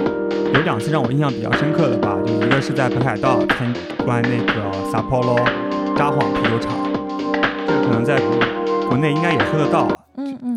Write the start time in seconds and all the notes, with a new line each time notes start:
0.06 F1 G3 D#4 F4 A#4, kick, closed hi-hat
0.31 snare, closed hi-hat, open hi-hat
0.46 D#1, snare, closed hi-hat
0.55 kick, snare, clap, closed hi-hat
0.70 A#1
0.80 closed hi-hat, open hi-hat
0.95 closed hi-hat
1.04 F1, kick, closed hi-hat
1.29 closed hi-hat, open hi-hat
1.44 closed hi-hat
1.53 F2 G3 D#4 F4 D5, kick, snare, clap, closed hi-hat
1.78 F1, closed hi-hat, open hi-hat
1.93 closed hi-hat
2.02 F1 G3 D#4 F4 A#4, kick, closed hi-hat
2.27 closed hi-hat, open hi-hat
2.42 D#1, snare, clap, closed hi-hat
2.52 kick, snare, clap, closed hi-hat
2.67 A#1, closed hi-hat
2.76 closed hi-hat, open hi-hat
2.91 snare, closed hi-hat
3.01 kick, closed hi-hat
3.16 open hi-hat
3.25 D#1 G3 D#4 F4 D5, closed hi-hat, open hi-hat
3.41 closed hi-hat
3.50 kick, snare, clap, closed hi-hat
3.65 snare
3.75 F2, open hi-hat
3.90 D#1, snare, closed hi-hat
3.99 A#1 G3 C4 D4 A#4 D5 G5 C6, kick, closed hi-hat
4.24 finger snap, snare, closed hi-hat, open hi-hat
4.39 G1, snare, closed hi-hat
4.48 kick, snare, clap, closed hi-hat
4.63 D2
4.73 closed hi-hat, open hi-hat
4.88 closed hi-hat
4.98 A#1, kick, closed hi-hat
5.22 closed hi-hat, open hi-hat
5.37 finger snap, closed hi-hat
5.47 A#2 G3 C4 D4 D5, kick, snare, clap, closed hi-hat
5.71 A#1, closed hi-hat, open hi-hat
5.86 closed hi-hat
5.96 A#1 G3 C4 D4 A#4, kick, closed hi-hat
6.21 finger snap, closed hi-hat, open hi-hat
6.35 G1, snare, clap, closed hi-hat
6.45 kick, snare, clap, closed hi-hat
6.60 D2, closed hi-hat
6.70 closed hi-hat, open hi-hat
6.85 snare, closed hi-hat
6.94 kick, closed hi-hat
7.09 open hi-hat
7.19 G1, closed hi-hat, open hi-hat
7.34 finger snap, closed hi-hat
7.43 kick, snare, clap, closed hi-hat
7.59 snare
7.68 A#1 G3 C4 D4 A#4, open hi-hat
7.83 A#1, snare, closed hi-hat
7.93 F1 G3 D#4 F4 A#4 F5 C6, kick, closed hi-hat
8.17 finger snap, snare, closed hi-hat, open hi-hat
8.32 D#1, snare, closed hi-hat
8.42 kick, snare, clap, closed hi-hat
8.57 A#1
8.67 closed hi-hat, open hi-hat
8.82 closed hi-hat
8.91 F1, kick, closed hi-hat
9.16 closed hi-hat, open hi-hat
9.31 finger snap, closed hi-hat
9.40 F2 G3 D#4 F4 D5, kick, snare, clap, closed hi-hat
9.65 F1, closed hi-hat, open hi-hat
9.80 closed hi-hat
9.89 F1 G3 D#4 F4 A#4 D6, kick, closed hi-hat